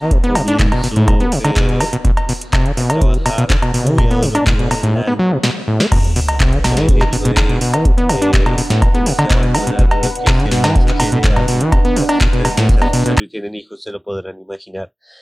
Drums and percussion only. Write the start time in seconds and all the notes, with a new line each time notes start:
0.11 kick, closed hi-hat
0.24 closed hi-hat
0.35 open hi-hat, cowbell
0.48 closed hi-hat
0.59 kick, clap, closed hi-hat
0.72 closed hi-hat, cowbell
0.84 open hi-hat
0.96 closed hi-hat
1.08 kick, closed hi-hat, cowbell
1.20 closed hi-hat
1.32 open hi-hat
1.45 closed hi-hat, cowbell
1.56 kick, clap, closed hi-hat
1.69 closed hi-hat
1.80 open hi-hat, cowbell
1.93 closed hi-hat
2.05 kick, closed hi-hat
2.17 closed hi-hat, cowbell
2.29 open hi-hat
2.41 closed hi-hat
2.53 kick, clap, closed hi-hat, cowbell
2.66 closed hi-hat
2.77 open hi-hat
2.90 closed hi-hat, cowbell
3.01 kick, closed hi-hat
3.14 closed hi-hat
3.26 open hi-hat, cowbell
3.38 closed hi-hat
3.50 kick, clap, closed hi-hat
3.62 closed hi-hat, cowbell
3.74 open hi-hat
3.87 closed hi-hat
3.98 kick, closed hi-hat, cowbell
4.11 closed hi-hat
4.23 open hi-hat
4.35 closed hi-hat, cowbell
4.46 kick, clap, closed hi-hat
4.59 closed hi-hat
4.71 open hi-hat, cowbell
4.83 closed hi-hat
5.43 snare
5.80 snare
5.92 kick, closed hi-hat, crash, cowbell
6.04 closed hi-hat
6.16 open hi-hat
6.28 closed hi-hat, cowbell
6.40 kick, clap, closed hi-hat
6.53 closed hi-hat
6.64 snare, open hi-hat, cowbell
6.77 snare, closed hi-hat
6.88 kick, closed hi-hat
7.01 clap, closed hi-hat, cowbell
7.13 open hi-hat
7.25 closed hi-hat
7.37 kick, clap, closed hi-hat, cowbell
7.49 closed hi-hat
7.61 open hi-hat
7.74 closed hi-hat, cowbell
7.85 kick, closed hi-hat
7.98 closed hi-hat
8.09 open hi-hat, cowbell
8.22 closed hi-hat
8.34 kick, clap, closed hi-hat
8.46 closed hi-hat, cowbell
8.58 open hi-hat
8.70 snare, closed hi-hat
8.82 kick, closed hi-hat, cowbell
8.95 closed hi-hat
9.06 open hi-hat
9.19 closed hi-hat, cowbell
9.30 kick, clap, closed hi-hat
9.43 closed hi-hat
9.55 open hi-hat, cowbell
9.67 closed hi-hat
9.79 kick, closed hi-hat
9.91 closed hi-hat, cowbell
10.03 open hi-hat
10.15 closed hi-hat
10.27 kick, clap, closed hi-hat, cowbell
10.40 closed hi-hat
10.51 snare, open hi-hat
10.64 snare, closed hi-hat, cowbell
10.75 kick, closed hi-hat
10.88 clap, closed hi-hat
11.00 open hi-hat, cowbell
11.12 closed hi-hat
11.24 kick, clap, closed hi-hat
11.36 closed hi-hat, cowbell
11.48 open hi-hat
11.61 closed hi-hat
11.72 kick, closed hi-hat, cowbell
11.85 closed hi-hat
11.96 open hi-hat
12.09 closed hi-hat, cowbell
12.21 kick, clap, closed hi-hat
12.33 closed hi-hat
12.45 open hi-hat, cowbell
12.57 snare, closed hi-hat
12.69 kick, closed hi-hat
12.82 closed hi-hat, cowbell
12.93 open hi-hat
13.06 closed hi-hat